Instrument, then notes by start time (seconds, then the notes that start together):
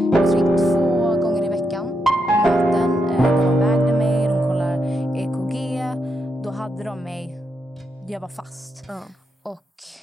felt piano
Already playing: D#5
0.12 F3 C4 G4 G#4 D5
2.06 C6
2.28 G#5
2.44 F3 C4 G4 G#4 D#5 F5
3.18 C3 C4 D#4
3.23 A#4 D5